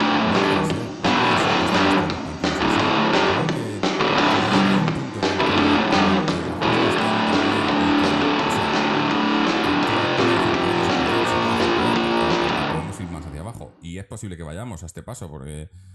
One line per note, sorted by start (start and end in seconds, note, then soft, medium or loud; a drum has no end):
0.00 0.16 D1 medium
0.00 0.15 D2 medium
0.00 0.16 A2 loud
0.00 0.17 D3 loud
0.00 kick loud
0.00 open hi-hat medium
0.16 0.33 D1 medium
0.16 0.31 D2 medium
0.16 0.31 A2 medium
0.34 0.51 G1 medium
0.34 0.51 G2 medium
0.34 0.52 D3 medium
0.34 0.52 G3 loud
0.34 snare loud
0.34 open hi-hat medium
0.70 kick loud
0.70 open hi-hat medium
1.04 1.37 E1 loud
1.04 1.38 E2 medium
1.04 1.39 B2 medium
1.04 1.39 E3 loud
1.04 snare loud
1.04 open hi-hat medium
1.31 kick medium
1.38 1.56 D1 medium
1.38 1.55 D2 medium
1.38 1.55 A2 loud
1.38 1.56 D3 loud
1.38 kick loud
1.38 crash loud
1.56 1.73 D1 medium
1.56 1.70 D2 medium
1.56 1.70 A2 medium
1.73 1.90 G1 medium
1.73 1.90 G2 medium
1.73 1.91 D3 loud
1.73 1.91 G3 loud
1.73 snare loud
1.73 open hi-hat medium
2.10 kick loud
2.10 open hi-hat medium
2.44 snare loud
2.44 open hi-hat medium
2.60 2.78 D1 loud
2.60 2.77 D2 loud
2.60 2.78 A2 loud
2.60 2.79 D3 loud
2.60 kick medium
2.78 2.95 D1 loud
2.78 2.95 D2 medium
2.78 2.96 A2 loud
2.78 2.96 D3 loud
2.78 kick loud
2.78 open hi-hat medium
2.97 3.12 D1 medium
2.97 3.10 D2 medium
2.97 3.10 A2 medium
3.13 3.30 G1 loud
3.13 3.30 G2 loud
3.13 3.31 D3 loud
3.13 3.31 G3 loud
3.13 snare loud
3.13 open hi-hat medium
3.49 kick loud
3.49 open hi-hat medium
3.83 snare loud
3.83 open hi-hat medium
3.99 4.17 D1 loud
3.99 4.15 D2 loud
3.99 4.16 A2 loud
3.99 4.17 D3 loud
3.99 kick medium
4.16 4.34 D1 loud
4.16 4.32 D2 medium
4.16 4.33 A2 loud
4.16 4.35 D3 loud
4.16 kick loud
4.16 crash loud
4.34 4.51 D1 medium
4.34 4.48 D2 medium
4.34 4.49 A2 medium
4.51 4.69 G1 medium
4.51 4.69 G2 loud
4.51 4.69 D3 loud
4.51 4.70 G3 loud
4.51 snare loud
4.51 open hi-hat medium
4.88 kick loud
4.88 open hi-hat medium
5.23 snare loud
5.23 open hi-hat medium
5.39 5.56 D1 loud
5.39 5.55 D2 medium
5.39 5.56 A2 loud
5.39 5.57 D3 loud
5.39 kick medium
5.56 5.74 D1 loud
5.56 5.74 D2 medium
5.56 5.74 A2 loud
5.56 5.75 D3 loud
5.56 kick loud
5.56 open hi-hat medium
5.75 5.91 D1 medium
5.75 5.89 D2 medium
5.75 5.89 A2 medium
5.92 6.09 G1 medium
5.92 6.09 G2 loud
5.92 6.10 D3 loud
5.92 6.10 G3 loud
5.92 snare loud
5.92 open hi-hat medium
6.28 kick loud
6.28 snare medium
6.45 high tom medium
6.61 6.95 E1 medium
6.61 6.97 E2 loud
6.61 6.97 B2 medium
6.61 6.98 E3 loud
6.61 mid tom loud
6.80 floor tom loud
6.97 7.12 D1 medium
6.97 7.31 D2 loud
6.97 7.32 A2 loud
6.97 7.33 D3 loud
6.97 kick loud
6.97 open hi-hat medium
7.16 7.29 D1 medium
7.16 open hi-hat soft
7.32 7.47 D1 medium
7.32 7.50 D2 medium
7.32 7.50 A2 medium
7.32 7.52 D3 medium
7.32 snare loud
7.32 open hi-hat medium
7.50 7.65 D1 medium
7.50 7.66 D2 medium
7.50 7.67 A2 medium
7.50 7.68 D3 medium
7.50 open hi-hat soft
7.67 7.82 D1 medium
7.67 8.03 D2 medium
7.67 8.03 A2 medium
7.67 8.04 D3 medium
7.67 kick loud
7.67 open hi-hat medium
7.87 8.00 D1 medium
7.87 open hi-hat medium
8.04 8.31 D1 medium
8.04 8.20 D2 medium
8.04 8.21 A2 medium
8.04 8.22 D3 medium
8.04 snare loud
8.04 open hi-hat medium
8.21 8.37 D2 medium
8.21 8.38 A2 medium
8.21 8.38 D3 medium
8.21 kick medium
8.21 open hi-hat medium
8.38 8.53 D1 medium
8.38 8.74 D2 medium
8.38 8.74 A2 loud
8.38 8.75 D3 loud
8.38 kick loud
8.38 open hi-hat medium
8.56 8.71 D1 medium
8.56 open hi-hat medium
8.74 8.89 D1 medium
8.74 8.91 D2 medium
8.74 8.93 A2 medium
8.74 8.93 D3 loud
8.74 snare loud
8.74 open hi-hat medium
8.92 9.06 D1 medium
8.92 9.09 D2 medium
8.92 9.10 A2 medium
8.92 9.11 D3 medium
8.92 open hi-hat medium
9.10 9.38 D1 medium
9.10 9.44 D2 medium
9.10 9.45 A2 loud
9.10 9.46 D3 medium
9.10 kick loud
9.10 open hi-hat medium
9.29 open hi-hat medium
9.45 9.60 D1 medium
9.45 9.63 D2 medium
9.45 9.64 A2 medium
9.45 9.65 D3 medium
9.45 snare loud
9.45 open hi-hat medium
9.65 9.78 E1 medium
9.65 9.81 D2 medium
9.65 9.81 A2 medium
9.65 9.82 D3 loud
9.65 kick medium
9.65 open hi-hat medium
9.82 9.96 F1 medium
9.82 10.16 F2 medium
9.82 10.17 C3 medium
9.82 10.19 F3 loud
9.82 kick loud
9.82 open hi-hat medium
10.01 10.14 F1 medium
10.01 open hi-hat medium
10.18 10.32 F1 medium
10.18 10.34 F2 medium
10.18 10.35 C3 medium
10.18 10.36 F3 medium
10.18 snare loud
10.18 open hi-hat medium
10.35 10.49 F1 medium
10.35 10.52 F2 medium
10.35 10.53 C3 medium
10.35 10.55 F3 medium
10.35 open hi-hat soft
10.53 10.67 F1 medium
10.53 10.88 F2 medium
10.53 10.89 C3 medium
10.53 10.91 F3 medium
10.53 kick loud
10.53 open hi-hat medium
10.72 10.85 F1 medium
10.72 open hi-hat medium
10.89 11.02 F1 medium
10.89 11.06 F2 medium
10.89 11.06 C3 medium
10.89 11.08 F3 medium
10.89 snare loud
10.89 open hi-hat medium
11.07 11.21 A#1 medium
11.07 11.22 A#2 medium
11.07 11.23 F3 medium
11.07 11.24 A#3 loud
11.07 kick medium
11.07 open hi-hat medium
11.23 11.38 A#1 medium
11.23 11.58 A#2 medium
11.23 11.59 F3 medium
11.23 11.59 A#3 medium
11.23 open hi-hat medium
11.42 11.56 A#1 medium
11.42 open hi-hat medium
11.59 11.74 A#1 medium
11.59 11.76 A#2 medium
11.59 11.77 F3 medium
11.59 11.78 A#3 medium
11.59 snare medium
11.59 open hi-hat medium
11.77 11.91 A#1 medium
11.77 11.93 A#2 medium
11.77 11.94 F3 medium
11.77 11.94 A#3 medium
11.77 open hi-hat medium
11.94 12.23 A#1 medium
11.94 12.28 A#2 medium
11.94 12.29 F3 medium
11.94 12.30 A#3 medium
11.94 kick loud
11.94 open hi-hat medium
12.13 open hi-hat medium
12.29 12.45 A#1 medium
12.29 12.48 A#2 medium
12.29 12.48 F3 medium
12.29 12.49 A#3 medium
12.29 snare loud
12.29 open hi-hat medium
12.48 12.66 D1 medium
12.48 12.63 D2 medium
12.48 12.63 A2 medium
12.48 12.64 D3 medium
12.48 kick medium
12.48 crash medium